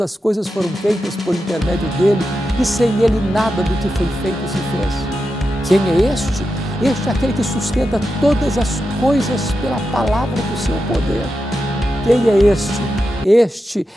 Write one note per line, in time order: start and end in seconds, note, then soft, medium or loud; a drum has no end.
0.45 snare medium
0.60 snare medium
0.74 snare medium
0.89 snare medium
1.03 snare medium
1.18 snare medium
1.32 snare loud
1.47 snare loud
1.61 1.91 C#2 medium
1.61 3.94 C#3 medium
1.61 2.19 C#3 medium
1.61 3.08 F3 medium
1.61 2.19 G#3 medium
1.61 2.20 G#3 loud
1.61 1.93 C#4 medium
1.61 2.20 C#4 loud
1.61 1.91 F4 medium
1.61 1.90 G#4 medium
1.61 kick loud
1.61 open hi-hat medium
1.91 2.20 C#2 medium
1.91 2.20 C#4 soft
1.91 2.21 F4 medium
1.91 2.22 G#4 medium
1.91 open hi-hat soft
2.19 2.49 C#2 medium
2.19 2.76 C#3 medium
2.19 3.36 G#3 medium
2.19 2.50 G#3 medium
2.19 2.51 C#4 medium
2.19 2.48 C#4 medium
2.19 2.50 F4 medium
2.19 2.48 G#4 medium
2.19 snare medium
2.19 open hi-hat medium
2.48 2.78 C#2 medium
2.48 2.78 G#3 medium
2.48 2.78 C#4 medium
2.48 3.36 C#4 medium
2.48 3.37 F4 medium
2.48 3.39 G#4 medium
2.48 kick medium
2.48 open hi-hat soft
2.77 3.07 C#2 medium
2.77 3.34 C#3 medium
2.77 3.08 G#3 medium
2.77 3.06 C#4 medium
2.77 5.12 G#4 medium
2.77 open hi-hat medium
3.07 3.36 G#2 medium
3.07 3.36 G#3 medium
3.07 3.36 C#4 medium
3.07 kick medium
3.07 open hi-hat soft
3.35 3.66 C#2 medium
3.35 3.93 C#3 medium
3.35 3.95 G#3 medium
3.35 3.96 C#4 medium
3.35 3.67 C#4 medium
3.35 3.65 F4 medium
3.35 3.65 G#4 medium
3.35 snare loud
3.35 open hi-hat medium
3.65 3.95 C#2 medium
3.65 3.95 C#4 medium
3.65 3.96 F4 medium
3.65 3.97 G#4 medium
3.65 kick medium
3.65 open hi-hat medium
3.94 4.22 C#2 medium
3.94 4.54 C#3 medium
3.94 4.51 C#3 loud
3.94 5.42 F3 medium
3.94 4.52 G#3 loud
3.94 4.53 G#3 medium
3.94 4.25 C#4 loud
3.94 4.53 C#4 loud
3.94 4.25 F4 loud
3.94 4.23 G#4 medium
3.94 kick medium
3.94 open hi-hat medium
4.23 4.52 C#2 medium
4.23 4.53 C#4 medium
4.23 4.54 F4 medium
4.23 4.56 G#4 medium
4.23 open hi-hat soft
4.52 4.82 C#2 medium
4.52 5.10 C#3 medium
4.52 5.68 G#3 medium
4.52 4.84 G#3 medium
4.52 4.84 C#4 medium
4.52 4.81 C#4 medium
4.52 4.83 F4 medium
4.52 4.83 G#4 medium
4.52 snare medium
4.52 open hi-hat medium
4.82 5.12 C#2 medium
4.82 5.13 G#3 medium
4.82 5.12 C#4 medium
4.82 5.68 C#4 medium
4.82 5.70 F4 medium
4.82 5.71 G#4 medium
4.82 kick medium
4.82 open hi-hat soft
5.11 5.41 C#2 medium
5.11 5.68 C#3 medium
5.11 5.42 G#3 medium
5.11 5.39 C#4 medium
5.11 6.33 G#4 medium
5.11 open hi-hat medium
5.40 5.70 C#2 medium
5.40 5.70 G#3 medium
5.40 5.71 C#4 medium
5.40 kick medium
5.40 open hi-hat soft
5.69 5.98 C#2 medium
5.69 6.27 C#3 medium
5.69 6.29 G#3 medium
5.69 6.28 G#3 medium
5.69 6.01 C#4 medium
5.69 6.28 C#4 medium
5.69 6.00 F4 medium
5.69 5.99 G#4 medium
5.69 snare loud
5.69 open hi-hat medium
5.99 6.27 C#2 medium
5.99 6.30 C4 medium
5.99 6.29 C#4 medium
5.99 6.28 F4 medium
5.99 6.31 G#4 medium
5.99 kick medium
5.99 open hi-hat soft
6.27 6.56 G#1 medium
6.27 6.85 G#2 loud
6.27 8.60 G#2 medium
6.27 6.86 D#3 loud
6.27 6.88 D#3 loud
6.27 7.76 F#3 medium
6.27 6.87 G#3 loud
6.27 6.59 G#3 medium
6.27 6.58 B3 medium
6.27 6.57 D#4 medium
6.27 kick loud
6.27 open hi-hat medium
6.31 6.57 G#4 medium
6.57 6.85 G#1 medium
6.57 6.86 G#3 medium
6.57 6.87 B3 medium
6.57 6.89 D#4 medium
6.57 6.89 G#4 medium
6.57 open hi-hat soft
6.85 7.15 G#1 medium
6.85 7.43 G#2 medium
6.85 7.16 D#3 medium
6.85 7.18 G#3 medium
6.85 7.14 G#3 medium
6.85 7.17 B3 medium
6.85 7.17 D#4 medium
6.85 snare loud
6.85 open hi-hat medium
6.90 7.15 G#4 medium
7.15 7.44 G#1 medium
7.15 7.44 D#3 medium
7.15 7.45 G#3 medium
7.15 8.01 G#3 medium
7.15 8.02 B3 medium
7.15 8.02 D#4 medium
7.15 8.04 G#4 medium
7.15 kick medium
7.15 open hi-hat soft
7.43 7.73 G#1 medium
7.43 8.02 G#2 medium
7.43 7.75 D#3 medium
7.43 7.74 G#3 medium
7.43 9.79 G#4 medium
7.43 open hi-hat medium
7.73 8.01 D#2 medium
7.73 8.04 G#3 medium
7.73 8.31 D#4 medium
7.73 kick medium
7.73 open hi-hat soft
7.77 8.02 D#3 medium
8.02 8.31 G#1 medium
8.02 8.60 G#2 medium
8.02 8.61 D#3 medium
8.02 8.34 G#3 medium
8.02 8.62 G#3 medium
8.02 8.33 B3 medium
8.02 8.32 D#4 medium
8.02 8.32 G#4 medium
8.02 snare loud
8.02 open hi-hat medium
8.31 8.61 G#1 medium
8.31 8.61 G#3 medium
8.31 8.61 B3 medium
8.31 8.62 D#4 medium
8.31 8.63 G#4 medium
8.31 kick medium
8.31 open hi-hat medium
8.60 8.89 G#1 medium
8.60 9.20 G#2 loud
8.60 9.19 G#2 loud
8.60 9.20 D#3 medium
8.60 9.20 D#3 loud
8.60 10.08 F#3 medium
8.60 8.92 G#3 loud
8.60 9.22 G#3 loud
8.60 8.90 B3 medium
8.60 8.89 D#4 loud
8.60 8.88 G#4 medium
8.60 kick loud
8.60 open hi-hat medium
8.89 9.17 G#1 medium
8.89 9.20 G#3 medium
8.89 9.20 B3 medium
8.89 9.21 D#4 medium
8.89 9.22 G#4 medium
8.89 open hi-hat soft
9.18 9.48 G#1 medium
9.18 9.77 G#2 medium
9.18 9.51 D#3 medium
9.18 9.50 G#3 medium
9.18 9.49 G#3 medium
9.18 9.49 B3 medium
9.18 9.48 D#4 medium
9.18 snare loud
9.18 open hi-hat medium
9.22 9.48 G#4 medium
9.48 9.77 G#1 medium
9.48 9.78 D#3 medium
9.48 9.80 G#3 medium
9.48 10.36 G#3 medium
9.48 10.36 B3 medium
9.48 10.37 D#4 medium
9.48 10.39 G#4 medium
9.48 kick medium
9.48 open hi-hat soft
9.78 10.07 G#1 medium
9.78 10.34 G#2 medium
9.78 10.07 D#3 medium
9.78 10.06 G#3 medium
9.78 12.11 G#4 medium
9.78 open hi-hat medium
10.06 10.36 G#1 medium
10.06 10.36 D#3 medium
10.06 10.38 G#3 medium
10.06 10.65 D#4 medium
10.06 kick medium
10.06 open hi-hat soft
10.36 10.65 G#1 medium
10.36 10.93 G#2 medium
10.36 10.93 D#3 medium
10.36 10.68 G#3 medium
10.36 10.94 G#3 medium
10.36 10.66 B3 medium
10.36 10.65 D#4 medium
10.36 10.65 G#4 medium
10.36 snare loud
10.36 open hi-hat medium
10.65 10.95 G#1 medium
10.65 10.95 G#3 medium
10.65 10.94 B3 medium
10.65 10.94 D#4 medium
10.65 10.97 G#4 medium
10.65 kick medium
10.65 open hi-hat soft
10.93 11.24 C#2 medium
10.93 11.52 C#3 medium
10.93 13.24 C#3 medium
10.93 12.41 F3 medium
10.93 11.53 G#3 loud
10.93 11.53 G#3 medium
10.93 11.54 C#4 loud
10.93 11.27 C#4 loud
10.93 11.26 F4 medium
10.93 kick loud
10.93 open hi-hat medium
10.97 11.24 G#4 medium
11.24 11.53 C#2 medium
11.24 11.54 C#4 medium
11.24 11.55 F4 medium
11.24 11.56 G#4 medium
11.24 open hi-hat soft
11.52 11.82 C#2 medium
11.52 12.09 C#3 medium
11.52 12.68 G#3 medium
11.52 11.83 G#3 medium
11.52 11.84 C#4 medium
11.52 11.81 C#4 medium
11.52 11.83 F4 medium
11.52 snare medium
11.52 open hi-hat medium
11.56 11.81 G#4 medium
11.81 12.11 C#2 medium
11.81 12.10 G#3 medium
11.81 12.10 C#4 medium
11.81 12.68 C#4 medium
11.81 12.69 F4 medium
11.81 12.71 G#4 medium
11.81 kick medium
11.81 open hi-hat soft
12.10 12.40 C#2 medium
12.10 12.65 C#3 medium
12.10 12.40 G#3 medium
12.10 12.37 C#4 medium
12.10 13.24 G#4 medium
12.10 open hi-hat medium
12.38 12.68 G#2 medium
12.38 12.68 G#3 medium
12.38 12.68 C#4 medium
12.38 12.99 F4 medium
12.38 kick medium
12.38 open hi-hat soft
12.67 12.98 C#2 medium
12.67 13.24 C#3 medium
12.67 13.24 G#3 medium
12.67 13.24 C#4 medium
12.67 13.00 C#4 medium
12.67 12.99 F4 medium
12.67 snare loud
12.67 open hi-hat medium
12.71 12.98 G#4 medium
12.98 13.24 C#2 medium
12.98 13.24 C#4 medium
12.98 13.24 F4 medium
12.98 13.24 G#4 medium
12.98 kick medium
12.98 open hi-hat medium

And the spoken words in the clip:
as coisas foram feitas por intermédio dele e sem ele nada do que foi feito se fez. Quem é este? Este é aquele que sustenta todas as coisas pela palavra do seu poder. Quem é este? Este